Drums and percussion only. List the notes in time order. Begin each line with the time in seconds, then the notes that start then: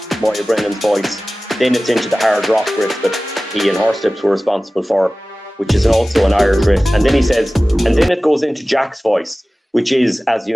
0.02 closed hi-hat, cabasa
0.11 kick, snare, closed hi-hat, cabasa
0.25 closed hi-hat, cabasa
0.35 open hi-hat, cabasa
0.49 cabasa
0.58 kick, snare, closed hi-hat, cabasa
0.72 closed hi-hat, cabasa
0.81 open hi-hat, cabasa
0.95 closed hi-hat, cabasa
1.04 kick, snare, closed hi-hat, cabasa
1.18 closed hi-hat, cabasa
1.28 open hi-hat, cabasa
1.42 cabasa
1.51 kick, snare, closed hi-hat, cabasa
1.65 closed hi-hat, cabasa
1.74 open hi-hat, cabasa
1.88 open hi-hat, cabasa
1.97 kick, snare, closed hi-hat, cabasa
2.11 closed hi-hat, cabasa
2.20 snare, open hi-hat, cabasa
2.35 cabasa
2.44 kick, snare, closed hi-hat, cabasa
2.58 closed hi-hat, cabasa
2.67 snare, open hi-hat, cabasa
2.81 closed hi-hat, cabasa
2.90 kick, snare, closed hi-hat, cabasa
3.04 closed hi-hat, cabasa
3.13 snare, open hi-hat, cabasa
3.28 cabasa
3.37 kick, snare, closed hi-hat, cabasa
3.51 closed hi-hat, cabasa
3.60 snare, open hi-hat, cabasa
3.74 closed hi-hat, cabasa
5.69 kick, closed hi-hat, crash, cabasa
5.83 closed hi-hat, cabasa
5.93 open hi-hat, cabasa
6.07 cabasa
6.16 kick, snare, closed hi-hat, cabasa
6.30 closed hi-hat, cabasa
6.39 open hi-hat, cabasa
6.53 closed hi-hat, cabasa
6.62 kick, closed hi-hat, cabasa
6.76 closed hi-hat, cabasa
6.86 open hi-hat, cabasa
7.00 cabasa
7.09 kick, snare, closed hi-hat, cabasa
7.23 closed hi-hat, cabasa
7.32 open hi-hat, cabasa
7.46 closed hi-hat, cabasa
7.55 kick, closed hi-hat, cabasa
7.70 closed hi-hat, cabasa
7.79 open hi-hat, cabasa
7.93 cabasa
8.02 kick, snare, closed hi-hat, cabasa